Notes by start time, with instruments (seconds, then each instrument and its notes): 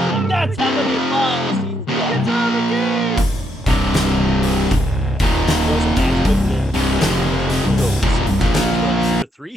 0.09 distorted electric guitar C2 G2
0.58 distorted electric guitar C2 G2 C3
0.86 distorted electric guitar F2 C3 F3
1.49 distorted electric guitar C2 G2
1.87 distorted electric guitar D#2 A#2
2.13 distorted electric guitar C2 G2
2.26 distorted electric guitar A#2 F3 A#3
3.17 kick, open hi-hat
3.66 fingered electric bass C1, distorted electric guitar C2 G2 C3, kick, open hi-hat
3.94 snare, open hi-hat
4.43 open hi-hat
4.71 fingered electric bass C1, distorted electric guitar C2 G2, kick, open hi-hat
5.20 fingered electric bass D#1, distorted electric guitar D#2 A#2 D#3, kick, open hi-hat
5.48 snare, open hi-hat
5.96 fingered electric bass F1, distorted electric guitar F2 C3 F3, kick, open hi-hat
6.25 fingered electric bass C1, distorted electric guitar C2 G2, kick, open hi-hat
6.74 fingered electric bass C1, distorted electric guitar C2 G2 C3, open hi-hat
7.01 fingered electric bass F1, distorted electric guitar F2 C3 F3, snare, open hi-hat
7.50 snare, open hi-hat
7.64 fingered electric bass C1, distorted electric guitar C2 G2
7.78 open hi-hat
8.02 fingered electric bass D#1, distorted electric guitar D#2 A#2, kick
8.26 fingered electric bass C1, distorted electric guitar C2 G2, open hi-hat
8.41 fingered electric bass A#1, distorted electric guitar A#2 F3 A#3, kick
8.54 snare, open hi-hat
9.03 open hi-hat